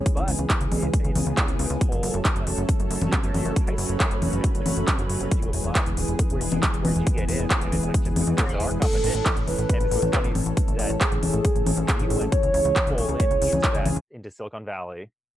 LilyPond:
<<
  \new Staff \with { instrumentName = "Soft synth lead" } { \time 4/4 \key fis \minor \tempo 4 = 137 r1 | r1 | r1 | r1 |
r1 | a'4. b'2 r8 | r4 gis'2. | cis''4. cis''2 r8 | }
  \new Staff \with { instrumentName = "Analog synth pad" } { \time 4/4 \key fis \minor <e gis b gis'>8 <e gis b gis'>8 <e gis b gis'>8 <e gis b gis'>8 <e gis b gis'>16 <e gis b gis'>8 <e gis b gis'>8 <e gis b gis'>8 <e gis b gis'>16 | <fis a cis' a'>8 <fis a cis' a'>8 <fis a cis' a'>8 <fis a cis' a'>8 <fis a cis' a'>16 <fis a cis' a'>8 <fis a cis' a'>8 <fis a cis' a'>8 <fis a cis' a'>16 | <fis a cis' b'>8 <fis a cis' b'>8 <fis a cis' b'>8 <fis a cis' b'>8 <fis a cis' b'>16 <fis a cis' b'>8 <fis a cis' b'>8 <fis a cis' b'>8 <fis a cis' b'>16 | <e gis b gis'>8 <e gis b gis'>8 <e gis b gis'>8 <e gis b gis'>8 <e gis b gis'>16 <e gis b gis'>8 <e gis b gis'>8 <e gis b gis'>8 <e gis b gis'>16 |
<e gis b gis'>8 <e gis b gis'>8 <e gis b gis'>8 <e gis b gis'>8 <e gis b gis'>16 <e gis b gis'>8 <e gis b gis'>8 <e gis b gis'>8 <e gis b gis'>16 | <e a cis' a'>8 <e a cis' a'>8 <e a cis' a'>8 <e a cis' a'>8 <e a cis' a'>16 <e a cis' a'>8 <e a cis' a'>8 <e a cis' a'>8 <e a cis' a'>16 | <e a cis' a'>8 <e a cis' a'>8 <e a cis' a'>8 <e a cis' a'>8 <e a cis' a'>16 <e a cis' a'>8 <e a cis' a'>8 <e a cis' a'>8 <e a cis' a'>16 | <e gis cis' gis'>8 <e gis cis' gis'>8 <e gis cis' gis'>8 <e gis cis' gis'>8 <e gis cis' gis'>16 <e gis cis' gis'>8 <e gis cis' gis'>8 <e gis cis' gis'>8 <e gis cis' gis'>16 | }
  \new Staff \with { instrumentName = "Analog synth bass" } { \clef bass \time 4/4 \key fis \minor r16 cis,16 cis,16 cis,16 r16 cis,16 b,,16 cis,16 r16 cis,16 cis,16 cis,16 r16 cis,16 cis,16 cis,16 | r16 fis,,16 fis,,16 fis,,16 r16 fis,,16 e,,16 fis,,16 r16 fis,,16 fis,,16 fis,,16 r16 fis,,16 fis,,16 fis,,16 | r16 fis,,16 fis,,16 fis,,16 r16 fis,,16 e,,16 fis,,16 r16 fis,,16 fis,,16 fis,,16 r16 fis,,16 fis,,16 fis,,16 | r16 e,,16 e,,16 e,,16 r16 e,,16 d,,16 e,,16 r16 e,,16 e,,16 e,,16 r16 e,,16 e,,16 e,,16 |
r16 e,,16 e,,16 e,,16 r16 e,,16 d,,16 e,,16 r16 e,,16 e,,16 e,16 r16 e,,16 e,,16 e,,16 | r16 a,,16 a,,16 a,,16 r16 a,,16 e,,16 a,,16 r16 a,,16 a,,16 a,,16 r16 a,,16 a,,16 a,,16 | r16 a,,16 a,,16 a,,16 r16 a,,16 e,,16 a,,16 r16 a,,16 a,,16 a,,16 r16 a,,16 a,,16 a,,16 | r16 cis,16 cis,16 cis,16 r16 cis,16 b,,16 cis,16 r16 cis,16 cis,16 cis,16 r16 cis,16 cis,16 cis,16 | }
  \new DrumStaff \with { instrumentName = "Drums" } \drummode { \time 4/4 <hh bd>16 hh16 hho16 hh16 <hc hh bd>16 hh16 <cgho hho>16 hh16 <hh bd>16 hh16 <cgho hho>16 hh16 <hc hh bd>16 hh16 hho16 hh16 | <hh bd>16 hh16 hho16 hh16 <hc hh bd>16 hh16 hho16 hh16 <hh bd>16 hh16 hho16 <cgho hh>16 <hc hh bd>16 hh16 <cgho hho>16 hh16 | <hh bd>16 hh16 hho16 hh16 <hc hh bd>16 hh16 <cgho hho>16 hh16 <hh bd>16 hh16 <cgho hho>16 hh16 <hc hh bd>16 hh16 hho16 hh16 | <hh bd>16 hh16 hho16 hh16 <hc hh bd>16 hh16 hho16 hh16 <hh bd>16 hh16 hho16 <cgho hh>16 <hc hh bd>16 hh16 <cgho hho>16 hh16 |
<hh bd>16 hh16 hho16 hh16 <hc hh bd>16 hh16 <cgho hho>16 hh16 <hh bd>16 hh16 <cgho hho>16 hh16 <hc hh bd>16 hh16 hho16 hh16 | <cymc hh bd>16 hh16 hho16 hh16 <hc hh bd>16 hh16 hho16 hh16 <hh bd>16 hh16 hho16 <cgho hh>16 <hc hh bd>16 hh16 <cgho hho>16 hh16 | <hh bd>16 hh16 hho16 hh16 <hc hh bd>16 hh16 <cgho hho>16 hh16 <hh bd>16 hh16 <cgho hho>16 hh16 <hc hh bd>16 hh16 hho16 hh16 | <hh bd>16 hh16 hho16 hh16 <hc hh bd>16 hh16 hho16 hh16 <hh bd>16 hh16 hho16 <cgho hh>16 <hc hh bd>16 hh16 <cgho hho>16 hh16 | }
>>